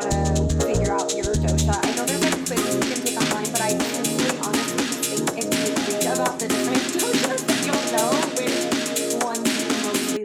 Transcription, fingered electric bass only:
0.11 D#2
0.50 D#2
0.74 A#1
1.23 muted fingered electric bass stroke
1.34 D#2
2.08 F2
2.46 F2
2.71 C2
3.21 D#2
3.56 C2
3.70 F2
4.05 D#2
4.43 D#2
4.68 A#1
5.17 D#2
5.42 G#2
5.52 A#1
6.01 F2
6.40 F2
6.64 C2
7.14 D#2
7.49 C2
7.63 F2
7.98 D#2
8.37 D#2
8.61 A#1
8.72 D#2
9.95 F2

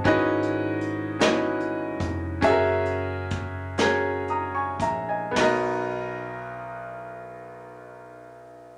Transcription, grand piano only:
0.04 G#2 C#4 E4 F#4 B4 D#5
1.19 C#4 D#4 F#4 B4 D#5
1.27 E4
2.41 C#4 F#4 G#4 A4 E5
2.50 A#4
3.78 C#4 F#4 G#4 A#4 C#5
4.30 A#5 D#6
4.55 G#5 C#6
4.81 E5 A#5
5.09 D#5 G#5
5.31 B3 D#4
5.37 B1 F#4 A#4
5.43 D#5

